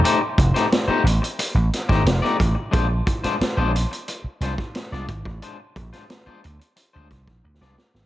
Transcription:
<<
  \new Staff \with { instrumentName = "Clean electric guitar" } { \time 4/4 \key bes \major \tempo 4 = 89 <a ees' g' c''>16 r8 <a ees' g' c''>16 r16 <a ees' g' c''>16 r4 r16 <a ees' g' c''>16 r16 <a ees' g' d''>16 r8 | <aes d' f' c''>16 r8 <aes d' f' c''>16 r16 <aes d' f' c''>16 r4 <aes d' f' c''>16 r8 <aes d' f' d''>16 r8 | <aes d' f' c''>16 r8 <aes d' f' c''>16 r16 <aes d' f' c''>16 r8. <aes d' f' c''>16 r8. <aes d' f' d''>16 r8 | }
  \new Staff \with { instrumentName = "Slap bass" } { \clef bass \time 4/4 \key bes \major r8 f,,16 r8. a,,16 r8 a,,16 r16 aes,,16 f,,16 r16 a,,16 r16 | bes,,8 r8. bes,,8 r8. c,16 r8 c,16 aes,,16 a,,16 | r8 bes,,16 r8. d,16 r8 d,16 c,16 bes,,16 d,16 c,16 r16 aes,,16 | }
  \new DrumStaff \with { instrumentName = "Drums" } \drummode { \time 4/4 hh8 <hh bd>16 <hh sn>16 <hh sn>8 hh16 hh16 hh8 <hh sn>16 <bd sn>16 <hh sn>16 sn16 <hh bd>8 | <hh bd>8 <hh bd>16 <hh sn>16 <hh sn>8 hh16 hh16 hh8 <hh sn>16 <bd sn>16 <hh sn>16 sn16 <hh bd>16 bd16 | hh8 <hh bd>16 <hh sn>16 <hh sn>8 hh16 hh16 hh8 <hh bd sn>16 <bd sn>16 r16 sn16 sn16 sn16 | }
>>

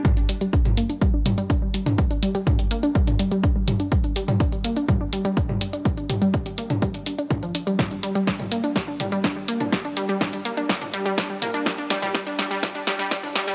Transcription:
<<
  \new Staff \with { instrumentName = "Synth pluck" } { \clef bass \time 4/4 \key g \minor \tempo 4 = 124 g16 d'16 g16 g16 d'16 g16 bes16 d'16 g16 d'16 g16 g16 d'16 g16 g16 d'16 | g16 d'16 g16 g16 d'16 g16 bes16 d'16 g16 d'16 g16 g16 d'16 g16 g16 d'16 | g16 d'16 g16 g16 d'16 g16 bes16 d'16 g16 d'16 g16 g16 d'16 g16 g16 d'16 | g16 d'16 g16 g16 d'16 g16 bes16 d'16 g16 d'16 d'16 d'16 d'16 f16 d'16 g16 |
g16 d'16 g16 g16 d'16 g16 bes16 d'16 g16 d'16 g16 g16 d'16 g16 bes16 d'16 | g16 d'16 g16 g16 d'16 g16 bes16 d'16 g16 d'16 g16 g16 d'16 g16 bes16 d'16 | g16 d'16 g16 g16 g16 d'16 g16 g16 g16 d'16 g16 g16 g16 d'16 g16 g16 | }
  \new DrumStaff \with { instrumentName = "Drums" } \drummode { \time 4/4 <hh bd toml>16 hh16 hho16 hh16 <hh bd>16 <hh toml>16 hho16 hh16 <hh bd>8 <hho toml>16 hh16 <hh bd>8 hho16 <hh toml>16 | <hh bd>16 hh16 hho16 hh16 <hh bd toml>16 hho16 hho16 hh16 <hh bd>16 <hho toml>16 hho16 hh16 <hh bd>8 <hho toml>16 hh16 | <hh bd>16 hh16 hho16 <hh toml>16 <hh bd>16 hh16 hho16 hh16 <hh bd toml>8 hho16 hh16 <hh bd>16 toml16 hho16 hh16 | <hh bd>16 hh16 <hho toml>16 hh16 <hh bd>16 hho16 hho16 <hh toml>16 <hh bd>16 hho16 hho16 hh16 <hh bd toml>16 hh16 hho16 hh16 |
<hh bd sn toml>16 hh16 hho16 hh16 <hh bd sn>16 <hh toml>16 hho16 hh16 <hh bd sn>8 <hho toml>16 hh16 <hh bd sn>8 hho16 <hh toml>16 | <hh bd sn>16 hh16 hho16 hh16 <hh bd sn toml>16 hho16 hho16 hh16 <hh bd sn>16 <hho toml>16 hho16 hh16 <hh bd sn>8 <hho toml>16 hh16 | <hh bd sn>16 hh16 <hho sn>16 <hh toml>16 <hh bd sn>16 hh16 <hho sn>16 hh16 <hh bd sn toml>8 <hho sn>16 hh16 <hh bd sn>16 toml16 <hho sn>16 hh16 | }
>>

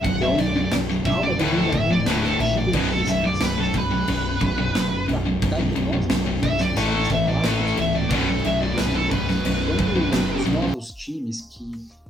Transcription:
<<
  \new Staff \with { instrumentName = "Lead electric guitar" } { \time 4/4 \key b \minor \tempo 4 = 89 fis''16 e''16 d''8 r8 e''16 d''16 b'16 a'16 e''16 d''16 b'16 a'16 e''16 d''16 | b'16 a'16 e''16 d''16 b'16 a'16 b'2 r8 | r4. e''16 d''16 b'16 a'16 e''16 d''16 b'16 a'16 e''16 d''16 | b'16 a'16 e''16 d''16 b'16 a'16 b'2 r8 | }
  \new Staff \with { instrumentName = "Distorted electric guitar" } { \clef bass \time 4/4 \key b \minor <b,, fis,>16 <b,, fis,>16 <b,, fis,>16 <b,, fis,>16 <b,, fis,>16 <b,, fis,>16 <b,, fis,>16 <b,, fis,>16 <d, a, d>8 <d, a,>16 <d, a,>16 <d, a, d>8 <d, a,>16 <d, a,>16 | <b,, fis, b,>16 <b,, fis,>16 <b,, fis,>16 <b,, fis,>16 <b,, fis,>16 <b,, fis,>16 <b,, fis,>16 <b,, fis,>16 <b,, fis,>8 <b,, fis,>16 <b,, fis,>16 <b,, fis,>8 <b,, fis,>16 <b,, fis,>16 | <b,, fis,>16 <b,, fis,>16 <b,, fis,>16 <b,, fis,>16 <b,, fis,>16 <b,, fis,>16 <b,, fis,>16 <b,, fis,>16 <a, e a>8 <a, e>16 <a, e>16 <a, e a>8 <a, e>16 <a, e>16 | <b,, fis, b,>16 <b,, fis,>16 <b,, fis,>16 <b,, fis,>16 <b,, fis,>16 <b,, fis,>16 <b,, fis,>16 <b,, fis,>16 <b,, fis,>8 <b,, fis,>16 <b,, fis,>16 <b,, fis,>8 <b,, fis,>16 <b,, fis,>16 | }
  \new Staff \with { instrumentName = "Distorted electric guitar" } { \clef bass \time 4/4 \key b \minor <b,, fis,>16 <b,, fis,>16 <b,, fis,>16 <b,, fis,>16 <b,, fis,>16 <b,, fis,>16 <b,, fis,>16 <b,, fis,>16 <d, a, d>8 <d, a,>16 <d, a,>16 <d, a, d>8 <d, a,>16 <d, a,>16 | <b,, fis, b,>16 <b,, fis,>16 <b,, fis,>16 <b,, fis,>16 <b,, fis,>16 <b,, fis,>16 <b,, fis,>16 <b,, fis,>16 <b,, fis,>8 <b,, fis,>16 <b,, fis,>16 <b,, fis,>8 <b,, fis,>16 <b,, fis,>16 | <b,, fis,>16 <b,, fis,>16 <b,, fis,>16 <b,, fis,>16 <b,, fis,>16 <b,, fis,>16 <b,, fis,>16 <b,, fis,>16 <a, e a>8 <a, e>16 <a, e>16 <a, e a>8 <a, e>16 <a, e>16 | <b,, fis, b,>16 <b,, fis,>16 <b,, fis,>16 <b,, fis,>16 <b,, fis,>16 <b,, fis,>16 <b,, fis,>16 <b,, fis,>16 <b,, fis,>8 <b,, fis,>16 <b,, fis,>16 <b,, fis,>8 <b,, fis,>16 <b,, fis,>16 | }
  \new Staff \with { instrumentName = "Distorted electric guitar" } { \clef bass \time 4/4 \key b \minor r1 | r1 | r1 | <b,, fis, b,>4. <b,, fis, b,>4. <b,, fis, b,>4 | }
  \new Staff \with { instrumentName = "Picked electric bass" } { \clef bass \time 4/4 \key b \minor b,,,8 b,,,8 b,,,8 e,,8 d,,8 d,,8 d,,8 ais,,8 | b,,,8 b,,,8 b,,,8 b,,,8 b,,,8 b,,,8 fis,,8 b,,,8 | b,,,8 b,,,8 b,,,8 b,,,8 a,,8 a,,8 a,,8 cis,,8 | b,,,8 b,,,8 b,,,8 b,,,8 b,,,8 b,,,8 fis,,8 b,,,8 | }
  \new DrumStaff \with { instrumentName = "Drums" } \drummode { \time 4/4 <cymc bd>8 cymc8 <cymc sn>8 <cymc bd>8 cymc8 <cymc bd>8 <cymc sn>16 sn16 cymc8 | <cymc bd>8 cymc8 <cymc sn>8 <cymc bd>8 cymc8 <cymc bd>8 <cymc sn>8 cymc8 | <cymc bd>8 cymc8 <cymc sn>8 <cymc bd>16 sn16 cymc8 <cymc bd>8 <cymc sn>8 cymc8 | <cymc bd>8 cymc8 <cymc sn>8 <cymc bd>16 sn16 cymc8 <cymc bd>8 <cymc sn>8 cymc8 | }
>>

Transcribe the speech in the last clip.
Então, há uma demanda muito grande, gigantesca nesse sentido. E para cá entre nós, né, para quem é especialista, vai conseguir entender aqui o que eu estou dizendo, quando os novos times que,